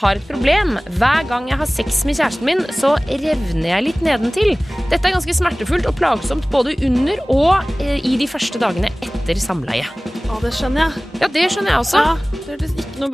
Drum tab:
HH |x---x---x---x---x---x---x---x---|x---x---x---x---xxx-x-x-x---x-x-|x---x---x---x---x---x---x---x---|x---x---x---x---x---x-x-x---x-x-|
SH |--------------------------------|--------------------------------|--------------------------------|--------------------------------|
SD |--o---o-o-o---o---------o-o-----|--o---o-o-o---o-ooo-----o-o-o-o-|--o---o-o-o---o-----o---o-o-o---|--o---o-o-o---o---------o-o---o-|
BD |o-------------------o-o---------|o---o---------------------------|o---------------------o---------|o---o-----------o-----------o---|

HH |x---x---x---x---x---x---x---x---|x---x---x---x---xxx-x-x-x---x-x-|x---x---x---x---x---x---x---x-x-|x-x-x---x---x---x---x---x---x-x-|
SH |--------------------------------|--------------------------------|--------------------------------|--------------------------------|
SD |--o---o-o-o---o---------o-o-----|--o---o-o-o---o-ooo-----o-o-o-o-|--o---o-o-o---o-----o-o---o-o-o-|o-o---o-o-o-o-o-o---o-o---o-o-o-|
BD |o-------------------o-o---------|o---o---------------------------|o-------------------------------|----o---------------------------|

HH |x---x---x---x---x---x---x---x---|
SH |x---x---x---x---x---x---x---x---|
SD |--o-o-o-o-o---o---------o-o-o---|
BD |o-------------------o-o---------|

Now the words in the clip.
har et problem. Hver gang jeg har sex med kjæresten min, så revner jeg litt nedentil. Dette er ganske smertefullt og plagsomt både under og eh, i de første dagene etter samleie. Å, det skjønner jeg. Ja, det skjønner jeg også. Ja, det hørtes ikke noe